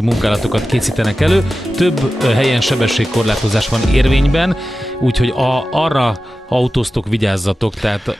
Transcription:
0.11 F#1 A3 C#4 F#4 C#5, kick, snare, closed hi-hat, riser
0.26 closed hi-hat
0.34 F#1 C#5, open hi-hat
0.58 kick, snare, closed hi-hat
0.72 F#1, cross-stick, closed hi-hat
0.81 open hi-hat
1.04 kick, snare, closed hi-hat
1.18 F#1, closed hi-hat
1.28 A3 C#4 F#4 A4, cross-stick, open hi-hat
1.42 closed hi-hat
1.51 kick, snare, closed hi-hat
1.65 E4 G#5, closed hi-hat
1.74 E4, open hi-hat
1.97 F#1, kick, snare, closed hi-hat
2.12 closed hi-hat
2.21 F#1 A3 C#4 F#4 B4, snare, open hi-hat
2.44 A3 C#4 F#4 A4, kick, snare, closed hi-hat
2.58 F#1, closed hi-hat
2.67 snare, open hi-hat
2.81 B3
2.91 E1, kick, snare, closed hi-hat
3.05 snare, closed hi-hat
3.14 E1 A3, snare, open hi-hat
3.28 snare, closed hi-hat
3.37 E1, kick, snare, closed hi-hat
3.51 B3, snare, closed hi-hat
3.60 snare, open hi-hat
3.74 snare
3.84 F#1 A3 C#4 F#4 A4, kick, snare
3.92 C#5
4.00 G#5
4.07 F#1 A3 C#4 F#4 A4, kick, crash

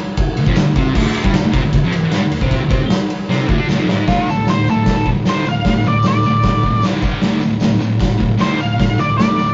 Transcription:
0.17 kick, ride
0.37 D2, ride
0.46 F2 F3, kick
0.55 D2, snare, ride, tambourine
0.76 C3 C4, kick, ride
0.94 D2 D3, kick, crash
1.14 ride
1.24 G2 G3, kick
1.33 D2, snare, ride, tambourine
1.44 muted distorted electric guitar stroke
1.52 C3 C4, kick, ride
1.63 D2
1.73 D2, kick, ride
1.84 F2 F3
1.92 muted distorted electric guitar stroke, ride
2.12 G2 G3, snare, ride, tambourine
2.22 D2
2.32 ride
2.41 C3 C4, kick
2.51 kick, ride
2.61 D2
2.69 C3 C4, kick, ride
2.90 snare, ride, tambourine
3.10 ride
3.29 C3 C4, snare
3.47 D2 D3, kick
3.57 D3 D4
3.69 D2 D3, snare, tambourine
3.78 F2 F3
3.88 G#2 G#3, snare
4.08 D2 A2 D3 F4, kick, snare, open hi-hat, tambourine
4.28 D2 A2 A4, tambourine
4.47 D2 A2 C5, snare, open hi-hat, tambourine
4.67 D2 A2 A4, tambourine
4.86 D2 A2, kick, snare, open hi-hat, tambourine
5.06 D2 A2, kick
5.25 D2 A2 D3 C5, snare, open hi-hat, tambourine
5.45 D2 A2 F5, tambourine
5.65 D2 A2, kick, snare, open hi-hat, tambourine
5.84 D2 A2 D5, tambourine
6.02 D2 A2, snare, open hi-hat, tambourine
6.08 D5
6.23 D2 A2, tambourine
6.42 D2 A2, kick, snare, open hi-hat, tambourine
6.63 D2 A2, kick
6.82 D2 A2 D3, snare, open hi-hat, tambourine
7.01 G2 D3 G3, kick, tambourine
7.21 D2 A2 D3, snare, open hi-hat, tambourine
7.40 D2 A2, tambourine
7.60 D2 A2, snare, open hi-hat, tambourine
7.79 D2 A2, tambourine
7.99 D2 A2, kick, snare, open hi-hat, tambourine
8.18 D2 A2, kick
8.38 D2 A2 D3 C5, snare, open hi-hat, tambourine
8.59 D2 A2 F5, tambourine
8.79 D2 A2, kick, snare, open hi-hat, tambourine
8.98 D2 A2 D5, tambourine
9.18 D2 A2 D5, snare, open hi-hat, tambourine
9.38 D2 A2, tambourine

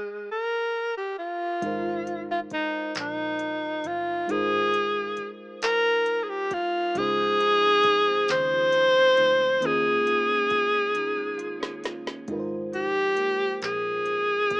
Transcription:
Already playing: G#3
0.31 A#4
0.97 G4
1.19 F4
1.62 G#1 G#3 D#4 F4 A#4, kick, closed hi-hat
1.67 C5
2.07 closed hi-hat
2.31 F4
2.50 D#4, muted fingered electric bass stroke, kick, closed hi-hat
2.95 A#1, clap, closed hi-hat
3.00 D#4
3.39 closed hi-hat
3.84 G1 F4, closed hi-hat
4.27 G#1 G#3 D#4 F4 G#4 A#4, closed hi-hat
4.32 C5
4.74 closed hi-hat
5.17 muted fingered electric bass stroke, closed hi-hat
5.62 A#4, clap, closed hi-hat
6.06 closed hi-hat
6.24 G#4
6.29 G4
6.51 F4, kick, closed hi-hat
6.94 C#2 C#3 G#3 D#4 F4 G#4, kick, closed hi-hat
7.00 C5
7.18 F3
7.40 D#4, closed hi-hat
7.63 C4
7.83 D#4, muted fingered electric bass stroke, kick, closed hi-hat
8.08 C4
8.28 D#2 C#3 C5, clap, closed hi-hat
8.51 F3
8.72 D#4, closed hi-hat
8.95 C4
9.17 D2 D#4, closed hi-hat
9.40 C4
9.60 D#2 D#3 A#3 C#4 F4, closed hi-hat
9.65 G#4
9.86 G#3
10.07 F4, closed hi-hat
10.28 C#4
10.50 F4, muted fingered electric bass stroke, kick, closed hi-hat
10.73 C#4
10.95 D#3, closed hi-hat
11.16 G#3
11.38 F4, closed hi-hat
11.60 C#4, snare
11.84 F4, snare, closed hi-hat
12.06 C#4, snare
12.28 G#1 G#2 G#3 D#4 F4 A#4, kick, closed hi-hat
12.33 B4
12.39 C5
12.73 F3 G4, closed hi-hat
13.16 A#3, muted fingered electric bass stroke, closed hi-hat
13.61 A#1 F3 G#4, clap, closed hi-hat
14.05 C4, closed hi-hat
14.50 G1 A#3, kick, closed hi-hat

